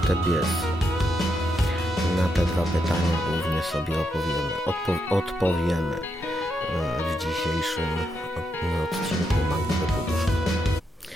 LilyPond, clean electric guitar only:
\new Staff \with { instrumentName = "Clean electric guitar" } { \time 4/4 \key e \lydian \tempo 4 = 155 <b gis'>8 <ais fis'>8 <b fis'>4 <b gis'>4 <dis' b'>8 <dis' b'>8 | <b gis'>8 <ais fis'>8 <b fis'>4 <b gis'>4. <ais fis'>8 | <b gis'>8 <ais fis'>8 <b fis'>4 <e' ais'>4 <e' b'>8 <dis' b'>8 | <b gis'>8 <ais fis'>8 <b fis'>4 <e' ais''>4. <b gis'>8 |
<dis' ais'>8 <b gis'>8 <b gis'>4 <dis' ais'>4 <dis' b'>8 <dis' b'>8 | <b gis'>8 <ais fis'>8 <b fis'>4 <b gis'>4. <ais fis'>8 | <b gis'>8 <ais fis'>8 <b fis'>4 <ais e'>4 <e' b'>8 <dis' b'>8 | }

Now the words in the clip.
te biesy? I na te dwa pytania głównie sobie opowiemy, odpo odpowiemy e, w dzisiejszym odcinku Magii do Poduszki.